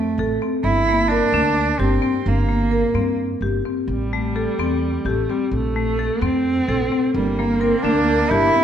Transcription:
0.00 0.42 A3 medium
0.18 0.36 A1 medium
0.18 0.33 A4 medium
0.42 0.56 C4 medium
0.63 1.20 G1 medium
0.63 1.10 E4 loud
0.89 1.02 A#3 medium
1.08 1.81 D4 loud
1.08 1.25 A#4 medium
1.33 1.70 D2 medium
1.33 1.62 D4 medium
1.79 1.98 G1 medium
1.79 2.29 C4 medium
1.79 1.94 G4 medium
2.02 2.17 C4 medium
2.26 2.82 G1 medium
2.26 3.20 A#3 medium
2.49 2.63 A#3 medium
2.71 2.86 A#4 medium
2.94 3.32 G2 medium
2.94 3.24 C4 medium
3.41 3.60 G1 medium
3.41 3.57 G4 medium
3.65 3.80 C4 medium
3.88 4.45 A1 medium
3.88 5.09 G3 medium
4.13 4.28 A3 medium
4.36 4.51 A4 medium
4.59 4.97 E2 medium
4.59 4.89 C4 medium
5.05 5.24 A1 medium
5.05 5.32 A3 medium
5.05 5.20 G4 medium
5.29 5.53 G3 medium
5.29 5.44 C4 medium
5.51 6.08 A#1 medium
5.51 6.25 A3 loud
5.76 5.90 A3 medium
5.99 6.14 A4 medium
6.21 6.59 F2 medium
6.21 6.51 C4 medium
6.21 7.14 C4 loud
6.68 6.87 A#1 medium
6.68 6.83 A4 medium
6.92 7.06 C4 medium
7.14 7.71 G1 medium
7.14 7.41 G3 medium
7.14 8.63 A#3 loud
7.39 7.53 A#3 medium
7.39 7.61 A#3 medium
7.60 7.84 C4 medium
7.60 7.75 A#4 medium
7.83 8.21 D2 medium
7.83 8.31 D4 loud
7.83 8.13 D4 medium
8.30 8.50 G1 medium
8.30 8.63 E4 loud
8.30 8.45 G4 medium
8.54 8.63 C4 medium

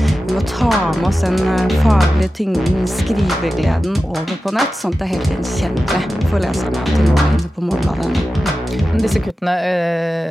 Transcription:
0.08 1.03 B1 loud
0.08 kick loud
0.08 closed hi-hat medium
0.29 closed hi-hat medium
0.40 kick medium
0.61 kick loud
0.72 clap loud
0.72 closed hi-hat medium
0.93 closed hi-hat soft
1.05 1.22 E2 medium
1.05 kick loud
1.25 1.35 B1 medium
1.25 closed hi-hat soft
1.37 1.67 B1 loud
1.37 closed hi-hat medium
1.58 closed hi-hat soft
1.69 2.19 D2 loud
1.69 snare soft
1.90 closed hi-hat soft
2.02 clap loud
2.02 closed hi-hat medium
2.22 closed hi-hat medium
2.54 2.97 B1 medium
2.54 closed hi-hat soft
2.66 kick loud
2.66 closed hi-hat medium
2.87 closed hi-hat soft
2.99 3.61 B1 loud
2.99 kick medium
2.99 snare soft
3.19 kick loud
3.31 clap loud
3.31 closed hi-hat medium
3.51 closed hi-hat soft
3.63 3.80 E2 loud
3.63 kick loud
3.84 closed hi-hat soft
3.95 kick loud
3.95 closed hi-hat medium
4.16 clap soft
4.16 closed hi-hat soft
4.28 snare soft
4.48 closed hi-hat soft
4.60 clap loud
4.60 snare soft
4.60 closed hi-hat medium
4.80 closed hi-hat medium
4.92 kick medium
5.13 5.23 B1 medium
5.13 closed hi-hat soft
5.25 6.19 B1 loud
5.25 kick loud
5.25 closed hi-hat medium
5.45 closed hi-hat medium
5.57 kick medium
5.77 kick loud
5.89 clap loud
5.89 closed hi-hat medium
6.10 closed hi-hat soft
6.21 6.38 E2 loud
6.21 kick loud
6.42 6.51 B1 loud
6.42 closed hi-hat soft
6.53 6.84 B1 medium
6.53 closed hi-hat medium
6.74 closed hi-hat soft
6.86 7.35 D2 loud
6.86 snare soft
7.06 closed hi-hat soft
7.18 clap loud
7.18 closed hi-hat medium
7.39 closed hi-hat medium
7.70 8.13 B1 medium
7.70 closed hi-hat soft
7.83 kick loud
7.83 closed hi-hat medium
8.03 closed hi-hat medium
8.15 8.77 B1 loud
8.15 kick medium
8.15 snare soft
8.35 kick loud
8.47 clap loud
8.47 closed hi-hat medium
8.67 closed hi-hat medium
8.79 8.96 E2 medium
8.79 kick loud
8.99 9.09 B1 loud
8.99 closed hi-hat soft
9.11 9.30 B1 loud
9.11 kick loud
9.11 closed hi-hat medium

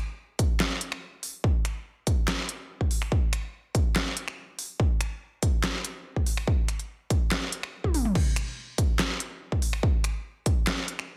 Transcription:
0.39 kick loud
0.39 closed hi-hat medium
0.60 snare loud
0.60 clap medium
0.81 closed hi-hat medium
0.92 finger snap medium
1.23 open hi-hat medium
1.44 kick loud
1.65 finger snap medium
1.65 closed hi-hat medium
2.07 kick loud
2.07 closed hi-hat medium
2.28 finger snap medium
2.28 snare loud
2.28 clap medium
2.49 closed hi-hat medium
2.81 kick medium
2.91 open hi-hat medium
3.02 finger snap medium
3.12 kick loud
3.33 finger snap medium
3.33 closed hi-hat medium
3.75 kick loud
3.75 closed hi-hat medium
3.96 snare loud
3.96 clap medium
4.17 closed hi-hat medium
4.28 finger snap medium
4.59 open hi-hat loud
4.80 kick loud
5.01 finger snap medium
5.01 closed hi-hat medium
5.43 kick loud
5.43 closed hi-hat medium
5.64 finger snap medium
5.64 snare loud
5.64 clap medium
5.85 closed hi-hat medium
6.16 kick medium
6.26 open hi-hat loud
6.37 finger snap medium
6.47 kick loud
6.68 finger snap medium
6.68 closed hi-hat medium
6.79 closed hi-hat soft
7.10 kick loud
7.10 closed hi-hat medium
7.31 snare loud
7.31 clap medium
7.52 closed hi-hat medium
7.63 finger snap medium
7.84 kick medium
7.84 high tom medium
7.94 open hi-hat medium
7.94 mid tom medium
8.05 mid tom medium
8.15 kick loud
8.15 crash medium
8.36 finger snap medium
8.36 closed hi-hat medium
8.78 kick loud
8.78 closed hi-hat medium
8.99 finger snap medium
8.99 snare loud
8.99 clap medium
9.20 closed hi-hat medium
9.52 kick medium
9.62 open hi-hat medium
9.73 finger snap medium
9.83 kick loud
10.04 finger snap medium
10.04 closed hi-hat medium
10.46 kick loud
10.46 closed hi-hat medium
10.67 snare loud
10.67 clap medium
10.88 closed hi-hat medium
10.99 finger snap medium

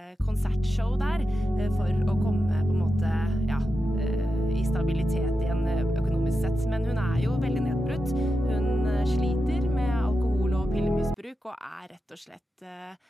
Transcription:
0.20 3.65 F#1 medium
0.20 3.64 C#3 medium
0.20 3.64 F#3 medium
0.20 3.64 G#3 medium
0.20 7.11 A3 medium
0.20 3.64 F#4 medium
3.67 7.13 A1 medium
3.67 7.12 C#3 medium
3.67 7.12 E3 medium
3.67 7.12 E4 medium
3.67 7.12 A4 medium
7.15 10.61 B1 medium
7.15 10.60 D3 medium
7.15 10.60 F#3 medium
7.15 10.60 B3 medium
7.15 10.60 C#4 medium
7.15 10.60 F#4 medium
10.63 11.14 E1 medium
10.63 11.14 B2 medium
10.63 11.14 E3 medium
10.63 11.14 G#3 medium
10.63 11.14 E4 medium
10.63 11.14 G#4 medium

